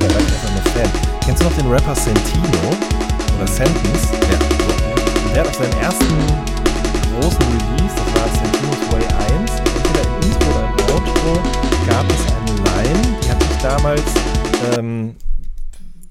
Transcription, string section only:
0, 0, Header, 1, 2, 480
1, 0, Start_track
1, 0, Key_signature, 3, "minor"
1, 0, Tempo, 375000
1, 365, Time_signature, 4, 2, 24, 8
1, 18893, End_track
2, 0, Start_track
2, 0, Title_t, "String section"
2, 0, Program_c, 0, 48
2, 0, Note_on_c, 0, 57, 79
2, 0, Note_on_c, 0, 64, 72
2, 0, Note_on_c, 0, 66, 70
2, 0, Note_on_c, 0, 73, 84
2, 312, Note_off_c, 0, 57, 0
2, 312, Note_off_c, 0, 64, 0
2, 312, Note_off_c, 0, 66, 0
2, 339, Note_off_c, 0, 73, 0
2, 363, Note_on_c, 0, 57, 80
2, 363, Note_on_c, 0, 64, 72
2, 363, Note_on_c, 0, 66, 71
2, 363, Note_on_c, 0, 68, 85
2, 4190, Note_off_c, 0, 68, 0
2, 4201, Note_on_c, 0, 73, 88
2, 8029, Note_off_c, 0, 73, 0
2, 8044, Note_on_c, 0, 68, 87
2, 11871, Note_off_c, 0, 68, 0
2, 11889, Note_on_c, 0, 71, 88
2, 15714, Note_off_c, 0, 71, 0
2, 15727, Note_on_c, 0, 69, 87
2, 18893, Note_off_c, 0, 57, 0
2, 18893, Note_off_c, 0, 64, 0
2, 18893, Note_off_c, 0, 66, 0
2, 18893, Note_off_c, 0, 69, 0
2, 18893, End_track
0, 0, End_of_file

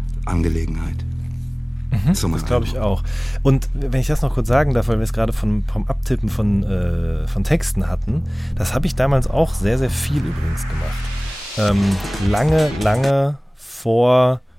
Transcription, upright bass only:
0, 0, Header, 1, 2, 480
1, 0, Start_track
1, 0, Tempo, 500000
1, 12583, End_track
2, 0, Start_track
2, 0, Title_t, "Upright bass"
2, 0, Program_c, 0, 32
2, 0, Note_on_c, 0, 28, 85
2, 809, Note_off_c, 0, 28, 0
2, 825, Note_on_c, 0, 28, 84
2, 2540, Note_off_c, 0, 28, 0
2, 2562, Note_on_c, 0, 28, 80
2, 4275, Note_off_c, 0, 28, 0
2, 4297, Note_on_c, 0, 28, 83
2, 6008, Note_off_c, 0, 28, 0
2, 6023, Note_on_c, 0, 28, 83
2, 7738, Note_off_c, 0, 28, 0
2, 7758, Note_on_c, 0, 28, 79
2, 9471, Note_off_c, 0, 28, 0
2, 9487, Note_on_c, 0, 28, 86
2, 10789, Note_off_c, 0, 28, 0
2, 11216, Note_on_c, 0, 28, 101
2, 11305, Note_off_c, 0, 28, 0
2, 12302, Note_on_c, 0, 32, 98
2, 12390, Note_off_c, 0, 32, 0
2, 12583, End_track
0, 0, End_of_file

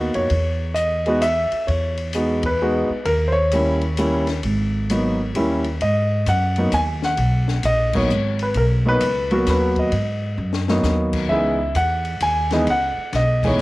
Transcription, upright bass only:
0, 0, Header, 1, 3, 480
1, 0, Start_track
1, 0, Key_signature, 5, "minor"
1, 0, Tempo, 457666
1, 325, Time_signature, 3, 2, 24, 8
1, 14278, End_track
2, 0, Start_track
2, 0, Title_t, "Upright bass"
2, 0, Program_c, 0, 32
2, 0, Note_on_c, 0, 39, 75
2, 113, Note_off_c, 0, 39, 0
2, 158, Note_on_c, 0, 41, 65
2, 311, Note_off_c, 0, 41, 0
2, 317, Note_on_c, 0, 40, 81
2, 1557, Note_off_c, 0, 40, 0
2, 1761, Note_on_c, 0, 40, 81
2, 3000, Note_off_c, 0, 40, 0
2, 3203, Note_on_c, 0, 39, 86
2, 4610, Note_off_c, 0, 39, 0
2, 4650, Note_on_c, 0, 32, 81
2, 5573, Note_off_c, 0, 32, 0
2, 5612, Note_on_c, 0, 39, 75
2, 6062, Note_off_c, 0, 39, 0
2, 6090, Note_on_c, 0, 44, 81
2, 6560, Note_off_c, 0, 44, 0
2, 6570, Note_on_c, 0, 42, 92
2, 7040, Note_off_c, 0, 42, 0
2, 7048, Note_on_c, 0, 39, 83
2, 7519, Note_off_c, 0, 39, 0
2, 7527, Note_on_c, 0, 35, 85
2, 7998, Note_off_c, 0, 35, 0
2, 8006, Note_on_c, 0, 34, 80
2, 8474, Note_off_c, 0, 34, 0
2, 8481, Note_on_c, 0, 32, 80
2, 8954, Note_off_c, 0, 32, 0
2, 8966, Note_on_c, 0, 35, 85
2, 9436, Note_off_c, 0, 35, 0
2, 9449, Note_on_c, 0, 37, 79
2, 9918, Note_off_c, 0, 37, 0
2, 9926, Note_on_c, 0, 39, 87
2, 10395, Note_off_c, 0, 39, 0
2, 10404, Note_on_c, 0, 44, 78
2, 10874, Note_off_c, 0, 44, 0
2, 10883, Note_on_c, 0, 42, 85
2, 11353, Note_off_c, 0, 42, 0
2, 11360, Note_on_c, 0, 39, 85
2, 11831, Note_off_c, 0, 39, 0
2, 11842, Note_on_c, 0, 37, 78
2, 12312, Note_off_c, 0, 37, 0
2, 12322, Note_on_c, 0, 40, 79
2, 12792, Note_off_c, 0, 40, 0
2, 12802, Note_on_c, 0, 39, 77
2, 13271, Note_off_c, 0, 39, 0
2, 13289, Note_on_c, 0, 37, 73
2, 13580, Note_off_c, 0, 37, 0
2, 13767, Note_on_c, 0, 35, 81
2, 14233, Note_off_c, 0, 35, 0
2, 14246, Note_on_c, 0, 34, 87
2, 14278, Note_off_c, 0, 34, 0
2, 14278, End_track
3, 0, Start_track
3, 0, Title_t, "Muted upright bass strokes"
3, 1593, Note_on_c, 9, 29, 35
3, 1698, Note_off_c, 9, 29, 0
3, 3037, Note_on_c, 9, 29, 41
3, 3142, Note_off_c, 9, 29, 0
3, 13598, Note_on_c, 9, 29, 37
3, 13703, Note_off_c, 9, 29, 0
3, 14278, End_track
0, 0, End_of_file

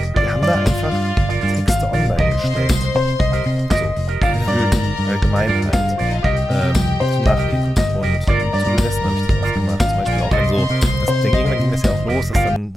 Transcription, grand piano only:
0, 0, Header, 1, 2, 480
1, 0, Start_track
1, 0, Key_signature, -3, "minor"
1, 0, Tempo, 507614
1, 154, Time_signature, 4, 2, 24, 8
1, 11879, End_track
2, 0, Start_track
2, 0, Title_t, "Grand piano"
2, 0, Program_c, 0, 0
2, 0, Note_on_c, 0, 75, 93
2, 160, Note_on_c, 0, 74, 94
2, 174, Note_off_c, 0, 75, 0
2, 390, Note_off_c, 0, 74, 0
2, 404, Note_on_c, 0, 74, 110
2, 1602, Note_on_c, 0, 77, 96
2, 1633, Note_off_c, 0, 74, 0
2, 2081, Note_on_c, 0, 75, 94
2, 2090, Note_off_c, 0, 77, 0
2, 2796, Note_on_c, 0, 72, 100
2, 2816, Note_off_c, 0, 75, 0
2, 3016, Note_off_c, 0, 72, 0
2, 3021, Note_on_c, 0, 75, 100
2, 3499, Note_off_c, 0, 75, 0
2, 3513, Note_on_c, 0, 75, 100
2, 3998, Note_on_c, 0, 77, 93
2, 4005, Note_off_c, 0, 75, 0
2, 4051, Note_off_c, 0, 77, 0
2, 4233, Note_on_c, 0, 74, 93
2, 5420, Note_on_c, 0, 77, 98
2, 5465, Note_off_c, 0, 74, 0
2, 5904, Note_on_c, 0, 75, 92
2, 5918, Note_off_c, 0, 77, 0
2, 6621, Note_on_c, 0, 72, 81
2, 6646, Note_off_c, 0, 75, 0
2, 6847, Note_off_c, 0, 72, 0
2, 6868, Note_on_c, 0, 75, 97
2, 7339, Note_off_c, 0, 75, 0
2, 7353, Note_on_c, 0, 75, 90
2, 7832, Note_on_c, 0, 74, 84
2, 7844, Note_off_c, 0, 75, 0
2, 8053, Note_off_c, 0, 74, 0
2, 8068, Note_on_c, 0, 74, 85
2, 9269, Note_on_c, 0, 77, 93
2, 9306, Note_off_c, 0, 74, 0
2, 9717, Note_off_c, 0, 77, 0
2, 9760, Note_on_c, 0, 75, 88
2, 10476, Note_on_c, 0, 72, 95
2, 10499, Note_off_c, 0, 75, 0
2, 10722, Note_off_c, 0, 72, 0
2, 10722, Note_on_c, 0, 75, 96
2, 11183, Note_off_c, 0, 75, 0
2, 11197, Note_on_c, 0, 75, 83
2, 11685, Note_on_c, 0, 77, 87
2, 11693, Note_off_c, 0, 75, 0
2, 11879, Note_off_c, 0, 77, 0
2, 11879, End_track
0, 0, End_of_file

